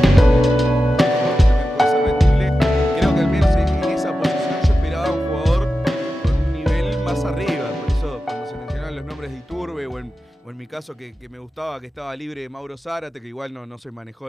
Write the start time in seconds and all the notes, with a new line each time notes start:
Already playing: A3 B3 D4 F#4 C#5 D5
0.04 F#1, snare
0.17 B1 B2 A3 D4 B4 C#5, kick, closed hi-hat
0.44 closed hi-hat
0.59 closed hi-hat
0.99 F#4 D5, finger snap, snare, closed hi-hat
1.25 snare
1.39 kick, closed hi-hat
1.80 A4 F#5, closed hi-hat
2.06 muted upright bass stroke
2.21 C#2, kick, closed hi-hat
2.60 A4 E5, finger snap, snare, closed hi-hat
3.01 D2 E3 F#3 C#4, closed hi-hat
3.41 F#4 D5, kick, closed hi-hat
3.67 closed hi-hat
3.82 E4 C#5, closed hi-hat
4.22 F#4 D5, finger snap, snare, closed hi-hat
4.50 snare
4.64 D2, kick, closed hi-hat
5.04 E4 C#5, closed hi-hat
5.46 B1, kick, closed hi-hat
5.85 E4 C#5, finger snap, snare, closed hi-hat
6.25 C#2, kick, closed hi-hat
6.66 B1 D4 B4, kick, closed hi-hat
6.92 closed hi-hat
7.07 D3 A3 C#4, closed hi-hat
7.46 F#4 D5, finger snap, snare, closed hi-hat
7.74 snare
7.88 kick, closed hi-hat
8.27 A4 F#5, closed hi-hat
8.54 muted upright bass stroke
8.68 C#2 F#4 D5, kick, closed hi-hat
9.11 finger snap, snare, closed hi-hat
9.50 D2 E3 F#3 C#4 A4 E5, closed hi-hat
9.90 A4 F#5, kick, closed hi-hat
10.17 closed hi-hat
10.33 closed hi-hat
10.73 finger snap, snare, closed hi-hat
10.99 snare
11.13 D2, kick, closed hi-hat
11.54 closed hi-hat
11.94 B1, kick, closed hi-hat
12.21 closed hi-hat
12.34 kick, closed hi-hat
12.59 kick
12.74 C#2, kick, closed hi-hat
13.00 kick